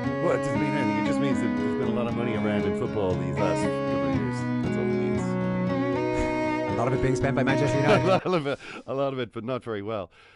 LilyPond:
<<
  \new Staff \with { instrumentName = "Cello" } { \time 4/4 \key b \mixolydian \tempo 4 = 117 cis'4 dis'4 cis'8 b4 a8 | gis2 r8 dis'8 cis'4 | b4 gis4 fis4 cis'8 dis'8~ | dis'4. r4 dis'4. | }
  \new Staff \with { instrumentName = "Steel-string acoustic guitar" } { \time 4/4 \key b \mixolydian cis8 dis'8 gis8 cis'8 cis8 dis'8 gis8 gis'8 | cis8 dis'8 gis8 cis'8 cis8 dis'8 gis8 gis'8 | b,8 dis'8 fis8 cis'8 b,8 dis'8 fis8 b'8 | b,8 dis'8 fis8 cis'8 b,8 dis'8 fis8 b'8 | }
>>